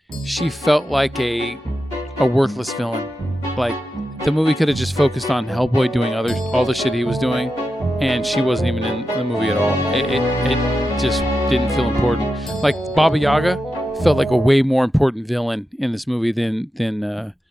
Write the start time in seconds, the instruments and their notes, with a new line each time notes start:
0.12 double bass section C#2, cello section C#2, triangle
0.37 viola section C#4, violin section F#4 A4
0.62 viola section C#4, violin section F#4 A4
0.89 cello section C#2
1.14 viola section C#4, violin section F#4 A4
1.39 viola section C#4, violin section F#4 A4
1.65 cello section C#2, double bass section C#2
1.91 viola section D4, violin section F4 B4
2.16 viola section D4, violin section F4 B4
2.43 cello section G#2
2.67 viola section D4, violin section F4 B4
2.92 viola section D4, violin section F4 B4
3.19 double bass section F#1, cello section F#2
3.43 viola section C#4, violin section F#4 A4
3.69 viola section C#4, violin section F#4 A4
3.95 cello section C#2
4.20 viola section C#4, violin section F#4 A4
4.45 viola section C#4, violin section F#4 A4
4.71 double bass section F#1, cello section F#2
4.97 viola section D4, violin section F#4 B4
5.23 viola section D4, violin section F#4 B4
5.48 cello section F#2, bassoon E3
5.75 bassoon F#3, viola section D4, violin section F#4 B4
6.01 bassoon G#3, viola section D4, violin section F#4 B4
6.28 double bass section F#1, cello section F#2, bassoon A3, triangle
6.53 bassoon F#3, viola section C#4, violin section F#4 C#5
6.79 bassoon G#3, viola section C#4, violin section F#4 C#5
7.05 double bass section C#2, cello section C#2, bassoon A3
7.31 viola section C#4, violin section F#4 C#5
7.44 bassoon B3
7.56 bassoon A3, viola section C#4, violin section F#4 C#5
7.82 double bass section F1, cello section F2, bassoon G#3
8.07 viola section D4, violin section G#4 B4
8.33 viola section D4, violin section G#4 B4
8.58 double bass section F1, cello section F2, bassoon F3
8.83 bassoon F#3, viola section D4, violin section G#4 B4
9.08 bassoon G#3, viola section D4, violin section G#4 B4
9.33 double bass section F#1, cello section F#2, bassoon A3, viola section C#4, violin section F#4 C#5
9.59 bassoon G#3
9.84 bassoon A3
10.10 double bass section B1, cello section B2, bassoon B3, viola section D4, violin section G#4 B4
10.64 bassoon G#3
10.90 double bass section C#2, cello section C#2, viola section C#4, bassoon C#4, violin section F#4 A4
11.68 bassoon E3, viola section C#4, violin section G#4
11.94 bassoon F#3, violin section F4
12.19 bassoon G#3, violin section F#4
12.46 double bass section F#1, cello section F#2, bassoon A3, triangle
12.73 bassoon F#3
12.98 bassoon G#3, viola section C#4, violin section F#4 A4
13.25 cello section C#2, double bass section C#2, bassoon A3
13.64 bassoon B3
13.76 bassoon A3, viola section C#4, violin section F#4 A4
14.01 double bass section F1, cello section F2, bassoon G#3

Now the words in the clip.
she felt like a a worthless villain. Like the movie could have just focused on Hellboy doing other all the shit he was doing, and she wasn't even in the movie at all. It it, it just didn't feel important. Like Baba Yaga felt like a way more important villain in this movie than than uh,